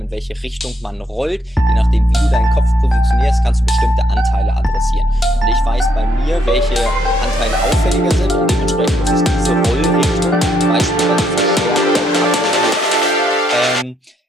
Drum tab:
HH |------------------o-----------------------------|------------------o-----------------------------|------------------o-----------------------------|------------------o-----------------------------|
SD |------------------------------------------------|------------------------------------------------|------------------------------------------------|------------------------------------------------|
BD |------------------------------------------------|------------------------------------------------|------------------------------------------------|------------------------------------------------|

HH |------------------o-----------------------------|x-----x-----x-----x-----x-----x-----x-----x-----|x-----x-----x-----x-----x-----x-----x-----x-----|x-----x-----x-----x-----x-----x-----x-----x-----|
SD |------------------------------------------------|o-----------o-----------o-----------o-----------|o-----------o-----------o-----------o-----------|o-----o-----o-----o-----o-----o-----o-----o-----|
BD |------------------------------------------------|o-----------o-----------o-----------o-----------|o-----------o-----------o-----------o-----------|o-----------o-----------o-----------o-----------|

HH |x-----x-----x-----x-----------------------------|
SD |o--o--o--o--o--o--o--o--------------o---o---o---|
BD |o-----------o-----------------------------------|